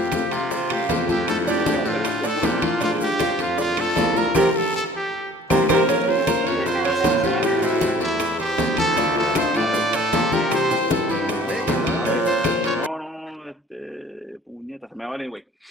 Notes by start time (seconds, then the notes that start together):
Already playing: F2 A3 C4 F4 G4
0.12 C3 A3 C4 F4, high bongo, high conga, high timbale, low timbale, short guiro, claves, maracas
0.31 C3 F4, high conga, high timbale, short guiro, maracas
0.51 F4 C5, muted nylon-string guitar stroke, high bongo, high conga, long guiro, maracas
0.70 A3 C4 F4 G4, high conga, high timbale, claves
0.89 F2 C3 E3 A3 C4 F4 C5, high bongo, low bongo, high conga, high timbale, low timbale, short guiro, maracas
1.08 A3 C4 F4 G4 A4, high conga, short guiro, maracas
1.27 F3 A3 D4 E4 A4, high bongo, high conga, high timbale, long guiro, claves, maracas
1.47 A3 D4 E4 G4, high conga, maracas
1.66 F3 A3 D4 E4, high bongo, high conga, high timbale, low timbale, short guiro, maracas
1.84 A2 F4 A4, high bongo, high conga, short guiro, maracas
2.04 muted nylon-string guitar stroke, high bongo, high conga, high timbale, long guiro, claves, maracas
2.23 A2 A3 D4 E4 A4, high bongo, high conga, maracas
2.41 A#2 F3 A3 D4 E4 G4, high bongo, low bongo, high conga, high timbale, low timbale, short guiro, maracas
2.61 A3 D4 E4 F4 A4, high bongo, high conga, high timbale, short guiro, claves, maracas
2.80 F3 A3 D4 F4, high bongo, high conga, high timbale, long guiro, maracas
3.00 A3 D4 F4 G4, high conga, maracas
3.19 F3 A3 D4 F4, high bongo, high conga, high timbale, low timbale, short guiro, claves, maracas
3.39 F2 F4, high conga, high timbale, short guiro, maracas
3.57 F4 D5, muted nylon-string guitar stroke, high bongo, high conga, long guiro, maracas
3.77 A3 D4 F4 A4, high conga, high timbale, claves
3.96 C2 F3 A3 D4 F4 D5, high bongo, low bongo, high conga, high timbale, low timbale, short guiro, maracas
4.15 A3 D4 F4 A#4, short guiro, maracas
4.34 C3 A#3 C4 E4 G4 A#4 C5, low bongo, high conga, high timbale, long guiro, claves, maracas
4.57 A4
4.76 A4
4.96 G4
5.50 C3 A#3 C4 E4 G4 A#4 C5, low bongo, high conga, high timbale, long guiro, claves, maracas
5.69 C3 A#3 C4 E4 G4 A#4 C5, low bongo, high conga, high timbale, long guiro, claves, maracas
5.88 F3 A#3 C#4 F4 C5, high bongo, high conga, high timbale, long guiro, maracas
6.08 C#4 F4 C5, high conga
6.27 F3 A#3 C#4 F4 A#4 C5, high bongo, high conga, high timbale, low timbale, short guiro, claves, maracas
6.47 F2 C#4 F4 C5 C#5, high conga, high timbale, short guiro, maracas
6.66 F4 C5, muted nylon-string guitar stroke, high bongo, high conga, long guiro, maracas
6.85 C#4 C5, high conga, high timbale, claves
7.04 A2 F3 A#3 C#4 F4 C5, high bongo, low bongo, high conga, high timbale, low timbale, short guiro, maracas
7.23 C#4 F4 G4 C5, high conga, short guiro, maracas
7.42 E3 G3 C4 E4 G4, high bongo, high conga, high timbale, long guiro, claves, maracas
7.62 G3 C4 E4, high conga, maracas
7.81 E3 G3 C4 E4, high bongo, high conga, high timbale, low timbale, short guiro, maracas
8.00 E2 G3 C4 E4, high bongo, high conga, short guiro, maracas
8.20 muted nylon-string guitar stroke, high bongo, high conga, high timbale, long guiro, claves, maracas
8.39 G4 C5, high bongo, high conga
8.58 D2 E3 G3 C4 E4, high bongo, low bongo, high conga, high timbale, low timbale, short guiro, maracas
8.77 G3 C4 E4 A4, high bongo, high conga, high timbale, short guiro, claves, maracas
8.96 D3 A3 D4 F4, high bongo, high conga, high timbale, long guiro, maracas
9.16 A3 D4 F4 A4, high conga
9.35 D3 A3 D4 F4 A4 C5, high bongo, high conga, high timbale, low timbale, short guiro, claves, maracas
9.55 A2 A3 D4 F4 D5, high conga, high timbale, short guiro, maracas
9.74 F4, muted nylon-string guitar stroke, high bongo, high conga, long guiro, maracas
9.93 A4 D5, high conga, high timbale, claves, maracas
10.13 C3 D3 A3 D4 F4, high bongo, low bongo, high conga, high timbale, low timbale, short guiro, maracas
10.32 A3 D4 F4 G4 A#4, high conga, short guiro, maracas
10.51 C3 E3 G3 C4 E4 C5, high bongo, high conga, high timbale, long guiro, claves, maracas
10.71 G3 C4 E4, high conga, maracas
10.90 C3 E3 G3 C4 E4 A4, high bongo, high conga, high timbale, low timbale, short guiro, maracas
11.09 G2 G3 C4 E4 G4, high bongo, high conga, short guiro, maracas
11.29 G4, muted nylon-string guitar stroke, high bongo, high conga, high timbale, long guiro, claves, maracas
11.48 C5, high bongo, high conga, maracas
11.67 A#2 C3 E3 G3 C4 E4, high bongo, low bongo, high conga, high timbale, low timbale, short guiro, maracas
11.86 G3 C4 E4 A#4, high bongo, high conga, high timbale, short guiro, claves, maracas
12.05 F3 A#3 C#4 F4 C5, high bongo, high conga, high timbale, long guiro, maracas
12.25 C#4 F4 C5, high conga, maracas
12.44 F3 A#3 C#4 F4 A#4 C5, high bongo, high conga, high timbale, low timbale, short guiro, claves, maracas
12.64 A#2 C#4 F4 C5 C#5, high conga, high timbale, short guiro, maracas